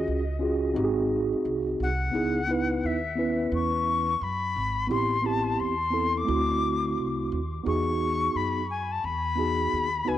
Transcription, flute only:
0.00 0.43 D#5 medium
1.83 2.87 F#5 medium
2.86 3.53 E5 medium
3.54 4.25 C#6 medium
4.23 4.90 B5 loud
4.91 5.27 C6 loud
5.26 5.61 A5 medium
5.60 6.19 C6 medium
6.17 7.32 D6 loud
7.68 8.38 C#6 loud
8.36 8.69 B5 medium
8.70 8.93 G#5 medium
8.92 9.06 A5 medium
9.05 10.09 B5 medium
10.08 10.18 G#5 medium

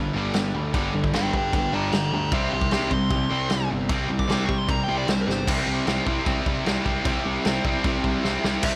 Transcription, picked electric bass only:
0.00 0.12 G1 medium
0.15 0.32 G1 loud
0.34 0.51 G1 medium
0.54 0.71 D2 medium
0.74 0.91 G1 medium
0.94 1.11 G1 medium
1.14 1.31 G1 medium
1.33 1.51 G2 medium
1.53 1.70 G1 loud
1.73 1.90 G1 medium
1.93 2.10 G1 medium
2.13 2.30 D2 loud
2.32 2.49 C2 medium
2.53 2.70 C2 medium
2.73 2.89 C2 medium
2.91 3.08 C3 medium
3.10 3.28 C2 loud
3.31 3.48 C2 medium
3.51 3.68 C2 medium
3.71 3.88 G1 medium
3.89 4.07 C2 loud
4.10 4.27 C2 medium
4.29 4.46 C2 medium
4.49 4.66 C3 medium
4.68 4.86 C2 loud
4.88 5.06 C2 medium
5.08 5.25 C2 medium
5.27 5.45 G1 medium
5.47 5.60 C2 medium
5.67 5.80 C2 loud
5.87 6.00 C2 medium
6.07 6.19 C2 medium
6.27 6.39 C2 loud
6.46 6.58 C2 loud
6.66 6.79 C2 medium
6.86 6.98 C2 medium
7.05 7.18 C2 loud
7.25 7.38 C2 loud
7.46 7.58 C2 medium
7.65 7.77 C2 medium
7.85 7.97 C2 medium
8.04 8.17 C2 medium
8.25 8.37 C2 medium
8.44 8.56 C2 medium
8.63 8.76 C2 medium

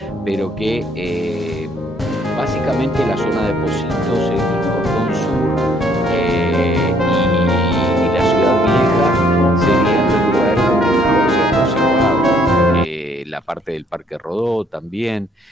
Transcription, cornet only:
0.33 0.41 G#5 soft
0.80 0.89 G#5 soft
1.27 1.77 C#4 medium
1.75 2.01 D#4 medium
2.00 2.23 C5 medium
2.24 2.68 G#4 medium
2.71 2.82 A#4 medium
2.95 3.17 G#4 medium
3.18 3.63 A#4 medium
3.66 3.77 G#4 medium
3.90 4.35 G4 medium
4.38 4.87 G4 medium
4.86 5.11 F4 loud
5.09 5.56 D#4 medium
5.56 5.67 F4 loud
5.80 6.03 C#5 loud
6.04 6.49 A#4 medium
6.52 6.63 C5 loud
6.76 6.87 A#4 loud
7.00 7.44 C5 loud
7.47 7.73 A#4 loud
7.72 8.18 A4 loud
8.18 8.63 A4 loud
8.67 9.11 G4 loud
9.14 9.36 F4 medium
9.61 9.83 C5 loud
9.85 10.34 G#4 loud
10.32 10.56 A#4 loud
10.57 10.67 G#4 loud
10.81 11.30 A#4 loud
11.29 11.52 G#4 loud
11.53 11.63 E5 loud
11.76 12.20 C5 loud
12.23 12.45 C#5 loud
12.47 12.72 C5 loud
12.71 12.86 F4 medium

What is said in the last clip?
pero que eh, básicamente la zona de Positos, el cordón sur, eh, y, la ciudad vieja serían los lugares donde mejor se ha conservado. Eh, la parte del Parque Rodó también.